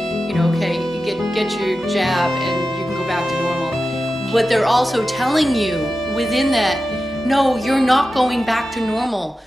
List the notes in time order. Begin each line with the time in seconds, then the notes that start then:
Already playing: E3 B3 F#4 E5
0.11 G#3
0.32 E3 B4
0.54 B3
0.75 F#4
0.96 B3
1.18 G#3 G#4
1.40 F#4
1.60 B3 B4
1.83 G#3 D5
2.03 C3 C5
2.23 C4
2.45 E4
2.66 C4
2.87 G3 C5
3.09 E4
3.30 C4
3.52 G3
3.71 C3 E5
3.92 C4
4.13 E4
4.34 C4
4.55 G3 B4
4.76 E4
4.88 D5
4.95 C4 C5
5.19 G3
5.38 D2 D5
5.60 D4
5.82 E4
6.03 D4
6.25 A3
6.46 E4
6.68 D4
6.91 A3
7.14 D2
7.37 D4
7.62 E4 G4
7.86 D4
8.12 A3 A4
8.19 G4
8.29 A4
8.36 E4
8.61 D4
8.84 A3